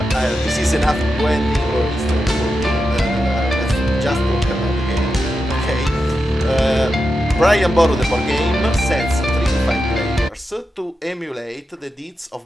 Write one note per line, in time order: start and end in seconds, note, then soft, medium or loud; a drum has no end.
0.00 0.10 A3 loud
0.00 0.10 A3 medium
0.00 0.10 C#4 medium
0.10 0.42 D2 medium
0.10 0.82 D2 medium
0.10 0.83 A2 loud
0.10 0.84 D3 medium
0.10 0.45 C5 loud
0.10 kick loud
0.10 floor tom medium
0.10 crash loud
0.48 0.78 D2 medium
0.48 1.16 D5 loud
0.65 floor tom medium
0.82 1.14 D2 medium
0.82 1.18 D2 medium
0.82 2.63 A2 medium
0.82 1.18 A2 medium
0.82 1.19 D3 medium
0.82 kick loud
0.82 floor tom medium
0.82 mid tom medium
1.01 floor tom medium
1.19 1.49 D2 medium
1.19 1.54 D2 medium
1.19 1.54 A2 medium
1.19 1.90 D3 medium
1.19 1.55 D3 medium
1.19 1.87 A4 medium
1.55 2.27 D2 medium
1.55 1.86 D2 medium
1.55 2.27 A2 medium
1.55 2.27 D3 medium
1.55 2.63 F4 medium
1.55 kick loud
1.55 floor tom medium
1.91 2.22 D2 medium
1.91 2.99 D3 medium
2.09 floor tom medium
2.26 2.57 D2 medium
2.26 2.62 D2 medium
2.26 2.63 A2 medium
2.26 2.63 D3 medium
2.26 2.99 A3 medium
2.26 2.66 A4 medium
2.26 kick loud
2.26 snare medium
2.62 2.93 D2 medium
2.62 2.97 D2 medium
2.62 2.97 A2 medium
2.62 2.97 D3 medium
2.62 4.08 F4 medium
2.62 2.99 D5 medium
2.62 floor tom medium
2.98 3.30 C2 medium
2.98 3.70 C3 medium
2.98 4.79 C3 medium
2.98 3.71 G3 loud
2.98 3.71 C4 loud
2.98 3.49 F5 loud
2.98 kick loud
2.98 floor tom medium
3.35 3.66 C2 medium
3.51 3.72 D5 medium
3.51 floor tom medium
3.70 4.01 C2 medium
3.70 4.06 C3 medium
3.70 4.06 G3 medium
3.70 5.51 C4 medium
3.70 4.06 C4 medium
3.70 4.09 C5 medium
3.70 kick loud
3.70 floor tom medium
3.70 mid tom medium
3.88 floor tom medium
4.06 4.37 C2 medium
4.06 4.42 C3 medium
4.06 4.43 G3 medium
4.06 4.43 C4 medium
4.06 4.79 F4 medium
4.06 5.12 F4 medium
4.42 4.73 C2 medium
4.42 5.13 C3 medium
4.42 5.14 G3 medium
4.42 5.14 C4 loud
4.42 5.50 C5 medium
4.42 kick loud
4.42 floor tom medium
4.79 5.10 C2 medium
4.79 7.30 F4 medium
4.97 floor tom medium
5.14 5.45 C2 medium
5.14 5.50 C3 medium
5.14 5.51 G3 medium
5.14 5.51 C4 medium
5.14 5.87 G4 medium
5.14 kick loud
5.14 snare medium
5.50 5.85 C3 medium
5.50 5.85 G3 medium
5.50 5.85 C4 medium
5.50 5.87 C5 medium
5.50 floor tom medium
5.86 6.58 D2 loud
5.86 6.17 D2 loud
5.86 7.66 D2 medium
5.86 6.58 A2 loud
5.86 6.59 D3 loud
5.86 6.98 A4 medium
5.86 kick loud
5.86 floor tom medium
6.23 6.53 D2 medium
6.41 floor tom medium
6.59 6.89 D2 medium
6.59 6.93 D2 medium
6.59 8.38 A2 medium
6.59 6.93 A2 medium
6.59 6.94 D3 medium
6.59 kick loud
6.59 floor tom medium
6.59 mid tom medium
6.77 floor tom medium
6.94 7.24 D2 medium
6.94 7.29 D2 medium
6.94 7.29 A2 medium
6.94 7.64 D3 medium
6.94 7.30 D3 medium
6.94 7.62 F5 medium
7.30 8.01 D2 medium
7.30 7.61 D2 medium
7.30 8.01 A2 loud
7.30 8.02 D3 loud
7.30 8.38 F4 medium
7.30 kick loud
7.30 floor tom medium
7.65 7.96 D2 medium
7.65 8.74 D3 medium
7.84 floor tom medium
8.02 8.37 D2 medium
8.02 8.33 D2 medium
8.02 8.37 A2 medium
8.02 8.38 D3 medium
8.02 8.74 A3 medium
8.02 8.28 G5 loud
8.02 kick loud
8.02 snare medium
8.31 8.51 A5 medium
8.38 8.68 D2 medium
8.38 8.72 D2 medium
8.38 8.72 A2 medium
8.38 8.72 D3 medium
8.38 9.82 F4 medium
8.38 floor tom medium
8.54 8.74 D5 loud
8.73 9.05 C2 medium
8.73 9.45 C3 medium
8.73 10.29 C3 medium
8.73 9.45 G3 loud
8.73 9.46 C4 loud
8.73 kick loud
8.73 floor tom medium
8.78 8.99 G5 loud
9.00 9.21 F5 loud
9.08 9.39 C2 medium
9.08 floor tom medium
9.24 9.47 D5 medium
9.29 floor tom medium
9.44 9.76 C2 medium
9.44 9.80 C3 medium
9.44 9.80 G3 medium
9.44 10.29 C4 medium
9.44 9.81 C4 medium
9.44 9.71 C5 medium
9.44 kick loud
9.44 snare medium
9.44 floor tom medium
9.44 mid tom medium
9.71 9.93 G5 medium
9.81 10.12 C2 medium
9.81 10.17 C3 medium
9.81 10.17 G3 medium
9.81 10.18 C4 medium
9.81 10.29 F4 medium
9.96 10.17 F5 medium
10.17 10.29 C2 medium
10.17 10.29 C3 medium
10.17 10.29 G3 medium
10.17 10.29 C4 medium
10.17 10.29 C5 medium
10.17 10.29 D5 medium
10.17 kick loud
10.17 floor tom medium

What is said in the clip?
this is enough dwelling on history for me. Let's just talk about the game, okay? Brian Boru, the board game, sets three to five players to emulate the deeds of